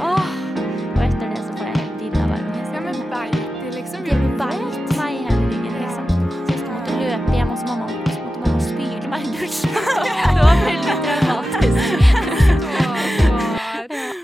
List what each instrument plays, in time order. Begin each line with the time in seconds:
Already playing: electric grand piano D#3 G3 A#3 C4 G4
0.16 clean electric guitar C4 D#4 A#4, snare, tambourine
0.55 electric grand piano F3 G#3 A#3 D#4, clean electric guitar D#4 G4 G#4 A#4, tambourine
0.78 tambourine
0.94 fretless electric bass F1, electric grand piano F3 G#3 A#3 D#4 G5, tambourine
1.35 muted clean electric guitar stroke, tambourine
1.56 clean electric guitar D#4 G4 G#4 A#4, tambourine
1.75 snare, tambourine
2.13 fretless electric bass D#2, electric grand piano F3 G#3 A#3 D#4, tambourine
2.36 tambourine
2.54 muted clean electric guitar stroke, tambourine
2.75 muted clean electric guitar stroke
2.93 clean electric guitar G#5, muted clean electric guitar stroke, tambourine
3.14 clean electric guitar F5, muted clean electric guitar stroke, tambourine
3.32 clean electric guitar D#4 G4 G#4 A#4 D#5, snare, tambourine
3.54 clean electric guitar F5
3.72 tambourine
3.94 tambourine
4.10 fretless electric bass C#2, electric grand piano F3 G#3 A#3 C#4 G#4, clean electric guitar C#4 F4 A#4, tambourine
4.51 muted clean electric guitar stroke, tambourine
4.72 clean electric guitar C#4 F4 A#4, tambourine
4.91 snare, tambourine
5.28 fretless electric bass A#1, electric grand piano F3 G#3 A#3 C#4 G#4, tambourine
5.52 tambourine
5.69 muted clean electric guitar stroke, tambourine
5.90 muted clean electric guitar stroke
6.08 fretless electric bass F2, muted clean electric guitar stroke, tambourine
6.30 muted clean electric guitar stroke, tambourine
6.48 clean electric guitar C#4 F4 A#4, snare, tambourine
6.87 electric grand piano F3 G#3 A#3 D#4, clean electric guitar D#4 G4 G#4 A#4, tambourine
7.10 tambourine
7.26 fretless electric bass F1, electric grand piano F3 G#3 A#3 D#4 G5, tambourine
7.67 muted clean electric guitar stroke, tambourine
7.88 clean electric guitar D#4 G4 G#4 A#4, tambourine
8.06 snare, tambourine
8.44 fretless electric bass D#2, electric grand piano F3 G#3 A#3 D#4, tambourine
8.67 tambourine
8.85 muted clean electric guitar stroke, tambourine
9.06 muted clean electric guitar stroke
9.24 muted clean electric guitar stroke, tambourine
9.46 muted clean electric guitar stroke, tambourine
9.64 clean electric guitar D#4 G4 G#4 A#4, snare, tambourine
10.03 tambourine
10.24 fretless electric bass F1, tambourine
10.41 fretless electric bass C2, electric grand piano D#3 G3 A#3 C4 G4, kick, closed hi-hat, crash, tambourine
10.64 closed hi-hat
10.82 clean electric guitar D#4 G4 A#4 C5, closed hi-hat, tambourine
11.04 closed hi-hat, tambourine
11.22 snare, closed hi-hat, tambourine
11.43 clean electric guitar D#4 G4 A#4 C5, closed hi-hat
11.60 fretless electric bass A#1, electric grand piano D#3 G3 A#3 C4 G4, closed hi-hat, tambourine
11.83 closed hi-hat, tambourine
12.01 kick, closed hi-hat, tambourine
12.22 clean electric guitar D#4 G4 A#4 C5, closed hi-hat
12.40 fretless electric bass D#2, kick, closed hi-hat, tambourine
12.62 closed hi-hat, tambourine
12.80 snare, closed hi-hat, tambourine
13.01 muted clean electric guitar stroke, closed hi-hat
13.18 electric grand piano F3 G#3 A#3 D#4, clean electric guitar D#4 G4 G#4 A#4, kick, closed hi-hat, tambourine
13.40 closed hi-hat, tambourine